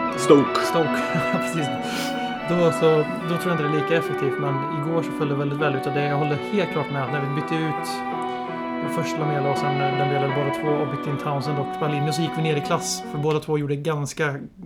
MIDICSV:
0, 0, Header, 1, 5, 480
1, 0, Start_track
1, 0, Key_signature, 2, "minor"
1, 0, Tempo, 729040
1, 66, Time_signature, 3, 2, 24, 8
1, 1028, Tempo, 824176
1, 2948, Tempo, 746269
1, 3908, Tempo, 718563
1, 6788, Tempo, 790514
1, 8354, End_track
2, 0, Start_track
2, 0, Title_t, "Violin"
2, 0, Program_c, 0, 40
2, 0, Note_on_c, 0, 88, 103
2, 68, Note_on_c, 0, 85, 127
2, 78, Note_off_c, 0, 88, 0
2, 185, Note_on_c, 0, 86, 103
2, 195, Note_off_c, 0, 85, 0
2, 304, Note_on_c, 0, 88, 109
2, 314, Note_off_c, 0, 86, 0
2, 411, Note_off_c, 0, 88, 0
2, 415, Note_on_c, 0, 90, 116
2, 543, Note_on_c, 0, 88, 127
2, 553, Note_off_c, 0, 90, 0
2, 1029, Note_on_c, 0, 90, 101
2, 1038, Note_off_c, 0, 88, 0
2, 1494, Note_off_c, 0, 90, 0
2, 1497, Note_on_c, 0, 88, 109
2, 1992, Note_on_c, 0, 86, 75
2, 2001, Note_off_c, 0, 88, 0
2, 2713, Note_off_c, 0, 86, 0
2, 3424, Note_on_c, 0, 74, 56
2, 3649, Note_off_c, 0, 74, 0
2, 3676, Note_on_c, 0, 73, 56
2, 4375, Note_off_c, 0, 73, 0
2, 4379, Note_on_c, 0, 71, 68
2, 5787, Note_off_c, 0, 71, 0
2, 5819, Note_on_c, 0, 73, 68
2, 6050, Note_off_c, 0, 73, 0
2, 6055, Note_on_c, 0, 76, 68
2, 6286, Note_on_c, 0, 74, 70
2, 6296, Note_off_c, 0, 76, 0
2, 6540, Note_on_c, 0, 73, 64
2, 6550, Note_off_c, 0, 74, 0
2, 6789, Note_on_c, 0, 74, 60
2, 6798, Note_off_c, 0, 73, 0
2, 7013, Note_on_c, 0, 76, 58
2, 7022, Note_off_c, 0, 74, 0
2, 7256, Note_on_c, 0, 78, 73
2, 7265, Note_off_c, 0, 76, 0
2, 8354, Note_off_c, 0, 78, 0
2, 8354, End_track
3, 0, Start_track
3, 0, Title_t, "Violin"
3, 0, Program_c, 1, 40
3, 0, Note_on_c, 1, 76, 97
3, 67, Note_off_c, 1, 76, 0
3, 71, Note_on_c, 1, 73, 109
3, 189, Note_on_c, 1, 74, 91
3, 199, Note_off_c, 1, 73, 0
3, 314, Note_on_c, 1, 76, 90
3, 324, Note_off_c, 1, 74, 0
3, 438, Note_on_c, 1, 78, 97
3, 448, Note_off_c, 1, 76, 0
3, 552, Note_on_c, 1, 76, 113
3, 561, Note_off_c, 1, 78, 0
3, 1048, Note_on_c, 1, 78, 86
3, 1057, Note_off_c, 1, 76, 0
3, 1505, Note_off_c, 1, 78, 0
3, 1508, Note_on_c, 1, 76, 93
3, 1990, Note_off_c, 1, 76, 0
3, 1999, Note_on_c, 1, 74, 60
3, 2703, Note_off_c, 1, 74, 0
3, 2942, Note_on_c, 1, 62, 72
3, 3420, Note_on_c, 1, 66, 73
3, 3430, Note_off_c, 1, 62, 0
3, 3892, Note_on_c, 1, 69, 79
3, 3901, Note_off_c, 1, 66, 0
3, 4391, Note_on_c, 1, 67, 65
3, 4401, Note_off_c, 1, 69, 0
3, 5087, Note_on_c, 1, 66, 76
3, 5097, Note_off_c, 1, 67, 0
3, 5323, Note_on_c, 1, 64, 73
3, 5333, Note_off_c, 1, 66, 0
3, 5804, Note_off_c, 1, 64, 0
3, 5808, Note_on_c, 1, 66, 108
3, 6539, Note_on_c, 1, 64, 90
3, 6549, Note_off_c, 1, 66, 0
3, 6784, Note_on_c, 1, 62, 78
3, 6794, Note_off_c, 1, 64, 0
3, 7259, Note_off_c, 1, 62, 0
3, 7264, Note_on_c, 1, 66, 74
3, 8354, Note_off_c, 1, 66, 0
3, 8354, End_track
4, 0, Start_track
4, 0, Title_t, "Viola"
4, 0, Program_c, 2, 41
4, 0, Note_on_c, 2, 64, 69
4, 71, Note_off_c, 2, 64, 0
4, 81, Note_on_c, 2, 66, 66
4, 192, Note_on_c, 2, 64, 67
4, 202, Note_off_c, 2, 66, 0
4, 303, Note_on_c, 2, 66, 76
4, 312, Note_off_c, 2, 64, 0
4, 420, Note_on_c, 2, 64, 70
4, 430, Note_off_c, 2, 66, 0
4, 537, Note_off_c, 2, 64, 0
4, 543, Note_on_c, 2, 59, 77
4, 663, Note_on_c, 2, 62, 69
4, 673, Note_off_c, 2, 59, 0
4, 790, Note_on_c, 2, 59, 76
4, 800, Note_off_c, 2, 62, 0
4, 903, Note_on_c, 2, 62, 59
4, 912, Note_off_c, 2, 59, 0
4, 1025, Note_off_c, 2, 62, 0
4, 1029, Note_on_c, 2, 61, 59
4, 1143, Note_on_c, 2, 58, 60
4, 1151, Note_off_c, 2, 61, 0
4, 1251, Note_on_c, 2, 61, 62
4, 1260, Note_off_c, 2, 58, 0
4, 1373, Note_on_c, 2, 58, 57
4, 1382, Note_off_c, 2, 61, 0
4, 1496, Note_off_c, 2, 58, 0
4, 1500, Note_on_c, 2, 62, 61
4, 1624, Note_on_c, 2, 59, 55
4, 1633, Note_off_c, 2, 62, 0
4, 1747, Note_on_c, 2, 62, 56
4, 1755, Note_off_c, 2, 59, 0
4, 1868, Note_on_c, 2, 59, 55
4, 1877, Note_off_c, 2, 62, 0
4, 1993, Note_off_c, 2, 59, 0
4, 1998, Note_on_c, 2, 66, 71
4, 2237, Note_on_c, 2, 67, 73
4, 2246, Note_off_c, 2, 66, 0
4, 2476, Note_on_c, 2, 66, 71
4, 2485, Note_off_c, 2, 67, 0
4, 2716, Note_on_c, 2, 64, 58
4, 2724, Note_off_c, 2, 66, 0
4, 2948, Note_off_c, 2, 64, 0
4, 2952, Note_on_c, 2, 54, 44
4, 3004, Note_off_c, 2, 54, 0
4, 3191, Note_on_c, 2, 54, 43
4, 3242, Note_off_c, 2, 54, 0
4, 3425, Note_on_c, 2, 54, 48
4, 3476, Note_off_c, 2, 54, 0
4, 3659, Note_on_c, 2, 54, 45
4, 3710, Note_off_c, 2, 54, 0
4, 3896, Note_on_c, 2, 54, 46
4, 3948, Note_off_c, 2, 54, 0
4, 4140, Note_on_c, 2, 54, 45
4, 4193, Note_off_c, 2, 54, 0
4, 4383, Note_on_c, 2, 52, 43
4, 4436, Note_off_c, 2, 52, 0
4, 4616, Note_on_c, 2, 52, 43
4, 4670, Note_off_c, 2, 52, 0
4, 4859, Note_on_c, 2, 52, 50
4, 4913, Note_off_c, 2, 52, 0
4, 5086, Note_on_c, 2, 52, 48
4, 5140, Note_off_c, 2, 52, 0
4, 5330, Note_on_c, 2, 52, 52
4, 5383, Note_off_c, 2, 52, 0
4, 5572, Note_on_c, 2, 52, 53
4, 5625, Note_off_c, 2, 52, 0
4, 5813, Note_on_c, 2, 52, 60
4, 5867, Note_off_c, 2, 52, 0
4, 6054, Note_on_c, 2, 52, 58
4, 6108, Note_off_c, 2, 52, 0
4, 6291, Note_on_c, 2, 52, 60
4, 6345, Note_off_c, 2, 52, 0
4, 6539, Note_on_c, 2, 52, 57
4, 6593, Note_off_c, 2, 52, 0
4, 6788, Note_on_c, 2, 54, 50
4, 6837, Note_off_c, 2, 54, 0
4, 7023, Note_on_c, 2, 54, 47
4, 7072, Note_off_c, 2, 54, 0
4, 7268, Note_on_c, 2, 59, 49
4, 7316, Note_off_c, 2, 59, 0
4, 7514, Note_on_c, 2, 59, 45
4, 7563, Note_off_c, 2, 59, 0
4, 7759, Note_on_c, 2, 59, 44
4, 7807, Note_off_c, 2, 59, 0
4, 7992, Note_on_c, 2, 59, 39
4, 8040, Note_off_c, 2, 59, 0
4, 8226, Note_on_c, 2, 58, 36
4, 8274, Note_off_c, 2, 58, 0
4, 8354, End_track
5, 0, Start_track
5, 0, Title_t, "Cello"
5, 0, Program_c, 3, 42
5, 69, Note_on_c, 3, 46, 93
5, 482, Note_off_c, 3, 46, 0
5, 538, Note_on_c, 3, 47, 97
5, 969, Note_off_c, 3, 47, 0
5, 1031, Note_on_c, 3, 40, 91
5, 1444, Note_off_c, 3, 40, 0
5, 1500, Note_on_c, 3, 38, 74
5, 1937, Note_off_c, 3, 38, 0
5, 1990, Note_on_c, 3, 38, 72
5, 2416, Note_off_c, 3, 38, 0
5, 2468, Note_on_c, 3, 38, 64
5, 2890, Note_off_c, 3, 38, 0
5, 2938, Note_on_c, 3, 47, 50
5, 3368, Note_off_c, 3, 47, 0
5, 3425, Note_on_c, 3, 47, 53
5, 3849, Note_off_c, 3, 47, 0
5, 3905, Note_on_c, 3, 47, 55
5, 4332, Note_off_c, 3, 47, 0
5, 4387, Note_on_c, 3, 47, 51
5, 4801, Note_off_c, 3, 47, 0
5, 4848, Note_on_c, 3, 47, 60
5, 5275, Note_off_c, 3, 47, 0
5, 5335, Note_on_c, 3, 47, 64
5, 5762, Note_off_c, 3, 47, 0
5, 5823, Note_on_c, 3, 46, 74
5, 6237, Note_off_c, 3, 46, 0
5, 6290, Note_on_c, 3, 46, 74
5, 6727, Note_off_c, 3, 46, 0
5, 6791, Note_on_c, 3, 47, 69
5, 7205, Note_off_c, 3, 47, 0
5, 7266, Note_on_c, 3, 42, 61
5, 7692, Note_off_c, 3, 42, 0
5, 7748, Note_on_c, 3, 42, 49
5, 8171, Note_off_c, 3, 42, 0
5, 8222, Note_on_c, 3, 42, 46
5, 8354, Note_off_c, 3, 42, 0
5, 8354, End_track
0, 0, End_of_file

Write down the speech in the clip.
Stoke. Stoke. ja, precis. Då, så, då tror jag inte det är lika effektivt, men igår så föll det väldigt väl ut. Och det, jag håller helt klart med att när vi bytte ut först Lamela och sen Dembele båda två och bytte in Townsend och Paulinho så gick vi ner i klass. För båda två gjorde ganska